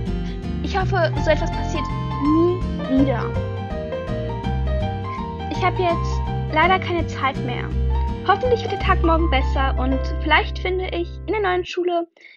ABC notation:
X:1
M:4/4
L:1/8
Q:"Swing" 1/4=165
K:Cmix
V:1 name="Upright piano"
z6 [f_a=a] [fa] | [fa] [ac'] [ac'] [ac'] [=bc']2 z [d_e] | c B c g _e c e b | g _e g c' b g b b |
c' b g _e =e z3 | z3 [ab]2 g g [^fg] | z d' c' a g e [Ec]2- | [Ec]8 |]
V:2 name="Steel-string acoustic guitar"
[G,,D,F,=B,FG] [F,B,FG] [G,,D,F,B,FG] [F,B,FG] [F,B,FG] [F,B,FG] [G,,D,F,B,FG] [F,B,FG] | [F,C_EA] [CEA] [F,CEA] [CEA] [F,CEA] [CEA] [F,CEA] [CEA] | [C,G,B,EG] [B,EG] [C,G,B,EG] [B,EG] [G,B,EG] [B,EG] [C,G,B,EG] [B,EG] | [C,G,B,EG] [B,EG] [C,G,B,EG] [B,EG] [G,B,EG] [B,EG] [C,G,B,EG] [B,EG] |
[C,G,B,EG] [B,EG] [G,B,EG] [B,EG] [C,G,B,EG] [B,EG] [G,B,EG] [B,EG] | [C,G,B,EG] [B,EG] [G,B,EG] [B,EG] [C,G,B,EG] [B,EG] [G,B,EG] [B,EG] | [C,E,G,B,DG]8- | [C,E,G,B,DG]8 |]
V:3 name="Upright bass" clef=bass
G,,,2 D,,2 =B,,,2 E,,,2 | F,,,2 C,,2 A,,,2 D,,2 | C,,2 G,,2 E,,2 B,,,2 | C,,2 G,,2 E,,2 B,,,2 |
C,,2 C,,2 G,,2 G,,2 | C,,2 C,,2 G,,2 G,,2 | C,,8- | C,,8 |]